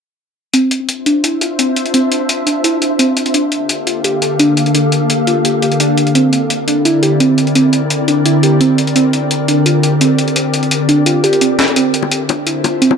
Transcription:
0.53 C4 D4 F4 C5 E5, closed hi-hat
0.71 closed hi-hat
0.89 closed hi-hat
1.06 D4, closed hi-hat
1.24 E4, closed hi-hat
1.41 F4, closed hi-hat
1.59 C4, closed hi-hat
1.76 closed hi-hat
1.86 closed hi-hat
1.94 C4, closed hi-hat
2.12 closed hi-hat
2.29 closed hi-hat
2.47 D4, closed hi-hat
2.64 E4, closed hi-hat
2.82 F4, closed hi-hat
2.99 C4, closed hi-hat
3.17 D3 A#3 G4 A4 F5, closed hi-hat
3.26 closed hi-hat
3.34 D4, closed hi-hat
3.52 closed hi-hat
3.69 closed hi-hat
3.87 F4, closed hi-hat
4.04 G4, closed hi-hat
4.22 A4, closed hi-hat
4.39 D4, closed hi-hat
4.57 closed hi-hat
4.66 closed hi-hat
4.75 D4, closed hi-hat
4.92 closed hi-hat
5.10 closed hi-hat
5.27 F4, closed hi-hat
5.45 G4, closed hi-hat
5.62 G4, closed hi-hat
5.72 closed hi-hat
5.80 D4, closed hi-hat
5.98 C4 E4 A#4 D5, closed hi-hat
6.07 closed hi-hat
6.15 C4, closed hi-hat
6.33 closed hi-hat
6.50 closed hi-hat
6.68 D4, closed hi-hat
6.85 E4, closed hi-hat
7.03 G4, closed hi-hat
7.20 C4, closed hi-hat
7.38 closed hi-hat
7.47 closed hi-hat
7.55 C4, closed hi-hat
7.73 closed hi-hat
7.90 closed hi-hat
8.08 D4, closed hi-hat
8.26 E4, closed hi-hat
8.43 G4, closed hi-hat
8.61 C4, closed hi-hat
8.78 D3 G4, closed hi-hat
8.87 closed hi-hat
8.96 C4, closed hi-hat
9.13 closed hi-hat
9.31 closed hi-hat
9.48 D4, closed hi-hat
9.66 F4, closed hi-hat
9.83 G4, closed hi-hat
10.01 C4, closed hi-hat
10.19 closed hi-hat
10.28 closed hi-hat
10.36 C4, closed hi-hat
10.54 closed hi-hat
10.63 closed hi-hat
10.71 closed hi-hat
10.89 D4, closed hi-hat
11.06 F4, closed hi-hat
11.24 G4, closed hi-hat
11.33 closed hi-hat
11.41 C4, closed hi-hat
11.59 snare, closed hi-hat
11.68 closed hi-hat
11.76 C4 D4 F4 C5 E5, closed hi-hat
11.94 closed hi-hat
12.03 high bongo
12.12 closed hi-hat
12.29 D4, closed hi-hat, high bongo
12.47 E4, closed hi-hat
12.64 F4, closed hi-hat, high bongo
12.82 C4, closed hi-hat
12.91 high bongo

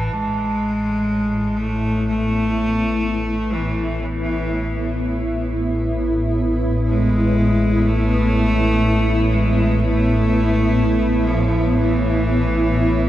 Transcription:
Already playing: A1 A2 E3 A5
0.08 A2
0.12 A1 A2 G#3
0.89 E4
1.48 B3
1.58 A3
2.08 A3
3.53 E3
4.02 E3
6.89 G#3
7.87 A3
9.32 G#3
9.80 A3
11.27 F3
11.76 E3

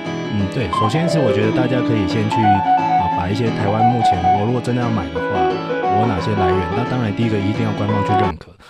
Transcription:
0.05 E2 B2 E3 G#3 D4 E4
0.24 E3 G#3 D4 E4
0.39 E3 G#3 D4 E4
0.59 E3 G#3 D4 E4
0.73 E2 B2 E3 G#3 D4 E4 C6
0.84 G5
0.93 E3 G#3 D4 E4 E5
1.07 E3 G#3 D4 E4 D5
1.17 C5
1.27 E3 G#3 D4 E4 G4
1.41 E2 B2 E3 G#3 D4 E4
1.52 D#4
1.61 E3 G#3 D4 E4
1.74 E3 G#3 D4 E4
1.95 E3 G#3 D4 E4
2.09 A2 E3 G3 C#4 E4
2.29 G3 C#4 E4 A5
2.43 E3 G3 C#4 E4 F#5
2.55 A5
2.63 G3 C#4 E4 F#5
2.77 A2 E3 G3 C#4 E4 A5
2.88 F#5
2.97 G3 C#4 E4 A5
3.10 E3 G3 C#4 E4
3.31 G3 C#4 E4
3.45 E2 B2 E3 G#3 D4 E4
3.65 E3 G#3 D4 E4 G5
3.79 E3 G#3 D4 E4 F#5
3.90 G5
3.99 E3 G#3 D4 E4 F#5
4.12 E2 B2 E3 G#3 D4 E4 G5
4.24 F#5
4.33 E3 G#3 D4 E4 G#5
4.47 E3 G#3 D4 E4
4.67 E3 G#3 D4 E4
4.81 A2 E3 G3 C#4 E4
5.01 G3 C#4 E4
5.15 E3 G3 C#4 E4 B4
5.35 G3 C#4 E4 F#4
5.50 A2 E3 G3 C#4 E4 A4
5.69 G3 C#4 E4 B4
5.83 E3 G3 C#4 E4 F#4
6.03 G3 C#4 E4 A4
6.17 A2 E3 G3 C#4 E4 B4
6.37 G3 C#4 E4 F#4
6.51 E3 G3 C#4 E4 A4
6.71 G3 C#4 E4 A4
6.85 A2 E3 G3 C#4 E4
7.06 G3 C#4 E4
7.20 E3 G3 C#4 E4
7.40 G3 C#4 E4
7.54 A2 E3 G3 C#4 E4
7.75 G3 C#4 E4
7.88 E3 G3 C#4 E4 B4
8.08 G3 C#4 E4 F#4
8.23 A2 E3 G3 C#4 E4 A4

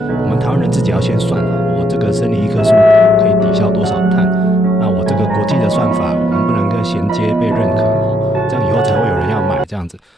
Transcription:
Already playing: B2 D3 G#3 B3 C#4 D4 E4 G#4 A4 D5 F#5
0.08 B1 B4 G#5
0.30 B2
0.51 F3
0.71 G#3
0.94 C#4
1.14 F4
1.35 C#4 G#4 F5
1.53 F4
1.76 C#4
1.97 F4
2.16 C#4
2.37 G#3
2.57 A1 G#4 E5
2.77 A2
3.00 F#3
3.20 A3
3.40 C#4 F#4 D5
3.60 A3
3.83 F#3 A4 F#5
4.05 A3
4.24 F#3
4.45 A3
4.64 C#4
4.85 A3
5.06 G#1 B4 G#5
5.29 G#2 C#5 A#5
5.49 F3 D#5 B5
5.71 B3 F5 C#6
5.90 F4 D#5 B5
6.13 B3
6.31 F4 F5 C#6
6.50 B3
6.70 F4
6.92 B3
7.09 F4 D#5 B5
7.29 B3
7.51 A1 C#5 A5
7.72 A2
7.92 C#3
8.13 C#4
8.35 F#4 C#5 A5
8.53 C#4
8.71 F#4 A4
8.77 F#5
8.94 C#4 B4 G#5
9.17 F#4 C#5 A5
9.36 C#4 B4 G#5
9.59 F#4 A4 F#5

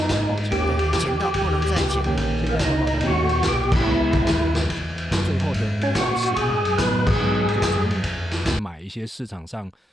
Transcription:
Already playing: D#4
0.09 G#2, kick, snare, hi-hat pedal, ride
0.37 ride
0.51 D#2 D#3 A#3 C#4 G4, kick, ride
0.79 ride
0.93 E2, kick, snare, hi-hat pedal, ride
1.20 ride
1.34 D#2, kick, ride
1.62 ride
1.76 C#2, kick, snare, hi-hat pedal, ride
2.04 D#3 A#3 C#4 G4, ride
2.17 A#1, kick, ride
2.46 A#3, ride
2.59 C#2, kick, snare, hi-hat pedal, ride
2.64 D#4
2.87 ride
2.99 D#2 D#3 A#3 D#4, kick, ride
3.03 C#4 G4
3.07 F#4
3.29 ride
3.43 B1, kick, snare, hi-hat pedal, ride
3.48 G4
3.72 E4, kick, crash
3.86 C#2 G#3 B3 E4
4.13 kick, ride
4.27 D#2, kick, snare, hi-hat pedal, ride
4.55 snare, ride
4.69 E2, kick, ride
4.98 ride
5.11 F#2, kick, snare, hi-hat pedal, ride
5.40 ride
5.54 G#2, kick, ride
5.81 C#4, ride
5.95 A#2 F#4, kick, snare, hi-hat pedal, ride
6.23 ride
6.34 B2 F#4 G#4, kick, ride
6.50 G#2
6.65 F#2, ride
6.78 A2 F#3 B3 D#4 B4, kick, snare, hi-hat pedal, ride
7.06 G#4, kick, crash
7.19 G#2 F#3 B3 D#4
7.49 ride
7.62 F#2, kick, snare, hi-hat pedal, ride
7.91 ride
8.04 F2, kick, ride
8.31 snare, ride
8.45 C#2, kick, snare, hi-hat pedal, ride

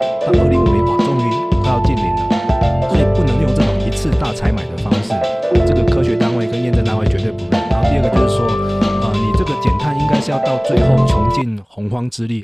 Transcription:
Already playing: G5
0.00 C5 E5, closed hi-hat
0.21 B4 D5, closed hi-hat
0.29 F3 F4
0.34 F1 A4, kick, closed hi-hat
0.38 E5
0.54 C6, closed hi-hat
0.66 E1 B5, kick, closed hi-hat
0.86 closed hi-hat
0.99 snare
1.19 closed hi-hat
1.31 closed hi-hat
1.52 G1, kick, closed hi-hat
1.64 A5, closed hi-hat
1.84 kick, closed hi-hat
1.97 A5, closed hi-hat
2.17 closed hi-hat
2.30 F5 A5, snare
2.49 E5 G5, kick, closed hi-hat
2.61 F1 D5 F5, kick, closed hi-hat
2.82 C5 E5, closed hi-hat
2.91 G3 G4, kick
2.95 G1 A4, closed hi-hat
2.99 D5
3.15 closed hi-hat
3.27 closed hi-hat
3.48 closed hi-hat
3.60 snare
3.80 closed hi-hat
3.92 closed hi-hat
4.13 kick, closed hi-hat
4.25 closed hi-hat
4.45 kick, closed hi-hat
4.57 closed hi-hat
4.78 A1, closed hi-hat
4.92 snare
5.10 E5 G5, closed hi-hat
5.21 C5 E5, closed hi-hat
5.42 B4 D5, closed hi-hat
5.51 F3 F4
5.55 F1 A4, kick, closed hi-hat
5.60 E5
5.76 closed hi-hat
5.88 E1, kick, closed hi-hat
6.08 closed hi-hat
6.21 snare
6.41 closed hi-hat
6.53 closed hi-hat
6.73 G1, kick, closed hi-hat
6.85 closed hi-hat
7.06 kick, closed hi-hat
7.18 closed hi-hat
7.39 closed hi-hat
7.52 F5 A5, snare
7.70 E5 G5, kick, closed hi-hat
7.83 F1 D5 F5, kick, closed hi-hat
8.03 C5 E5, closed hi-hat
8.12 G3 G4 D6
8.16 G1 A4, kick, closed hi-hat
8.21 D5
8.36 closed hi-hat
8.49 closed hi-hat
8.69 closed hi-hat
8.82 snare
9.02 closed hi-hat
9.14 C6, closed hi-hat
9.34 kick, closed hi-hat
9.46 B5, closed hi-hat
9.67 kick, closed hi-hat
9.79 A5, closed hi-hat
9.99 A1, closed hi-hat
10.13 snare
10.32 E5 G5, closed hi-hat
10.43 C5 E5, closed hi-hat
10.64 B4 D5, closed hi-hat
10.72 F3 F4
10.77 F1 A4, kick, closed hi-hat
10.81 E5
10.97 C6, closed hi-hat
11.09 E1 B5, kick, closed hi-hat
11.30 closed hi-hat

